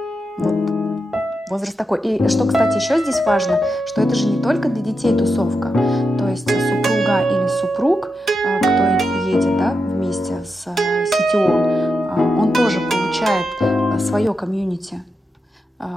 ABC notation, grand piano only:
X:1
M:4/4
L:1/16
Q:"Swing 16ths" 1/4=84
K:B
V:1 name="Grand piano"
G6 e2 z6 e2- | e d c d c6 z6 | [B,,CDFG]2 z2 [B,,CDFG]6 z6 | [F,,A,CEG]2 z2 [F,,A,CEA]6 z6 |
[E,B,DFG]2 z2 [E,B,DFG]6 z2 [G,,^B,EF^B]4 |]
V:2 name="Grand piano" clef=bass
z2 [E,G,D]2 z8 [G,,F,^B,]2 z2 | z6 [C,E,B,]6 [F,,E,A,]4 | z16 | z16 |
z16 |]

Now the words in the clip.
вот возраст такой. И что, кстати, еще здесь важно, что это же не только для детей тусовка. То есть супруга или супруг, э, кто едет да, вместе с CTO, он тоже получает свое комьюнити,